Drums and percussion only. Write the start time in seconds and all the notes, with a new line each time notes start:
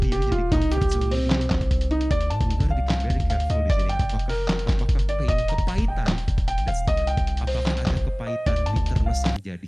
0.02 kick, closed hi-hat
0.12 closed hi-hat
0.22 closed hi-hat
0.32 closed hi-hat
0.52 kick, closed hi-hat
0.62 closed hi-hat
0.71 closed hi-hat
0.82 kick, closed hi-hat
0.91 closed hi-hat
1.01 closed hi-hat
1.11 open hi-hat
1.30 snare, clap, closed hi-hat
1.41 closed hi-hat
1.50 kick, snare, clap, closed hi-hat
1.61 kick, closed hi-hat
1.71 kick, closed hi-hat
1.81 closed hi-hat
1.91 closed hi-hat
2.01 closed hi-hat
2.11 kick, closed hi-hat
2.21 closed hi-hat
2.30 closed hi-hat
2.41 kick, closed hi-hat
2.50 closed hi-hat
2.60 kick, closed hi-hat
2.89 snare, clap, closed hi-hat
3.00 closed hi-hat
3.10 kick, closed hi-hat
3.20 kick, closed hi-hat
3.30 closed hi-hat
3.40 closed hi-hat
3.50 closed hi-hat
3.70 kick, closed hi-hat
3.79 closed hi-hat
3.89 closed hi-hat
3.99 kick, closed hi-hat
4.09 closed hi-hat
4.19 closed hi-hat
4.29 open hi-hat
4.48 snare, clap, closed hi-hat
4.59 closed hi-hat
4.68 kick, snare, clap, closed hi-hat
4.79 closed hi-hat
4.89 kick, closed hi-hat
4.99 closed hi-hat
5.09 closed hi-hat
5.29 kick, closed hi-hat
5.38 closed hi-hat
5.48 closed hi-hat
5.58 kick, closed hi-hat
5.68 closed hi-hat
5.78 kick, closed hi-hat
6.07 snare, clap, closed hi-hat
6.18 closed hi-hat
6.28 kick, closed hi-hat
6.38 kick, closed hi-hat
6.48 closed hi-hat
6.58 closed hi-hat
6.68 closed hi-hat
6.88 kick, closed hi-hat
6.97 closed hi-hat
7.07 closed hi-hat
7.17 kick, closed hi-hat
7.27 closed hi-hat
7.37 closed hi-hat
7.47 open hi-hat
7.66 snare, clap, closed hi-hat
7.77 closed hi-hat
7.86 kick, snare, clap, closed hi-hat
7.97 kick, closed hi-hat
8.46 kick, closed hi-hat
8.56 closed hi-hat
8.66 closed hi-hat
8.76 kick, closed hi-hat
8.86 closed hi-hat
8.96 kick, closed hi-hat
9.25 snare, clap, closed hi-hat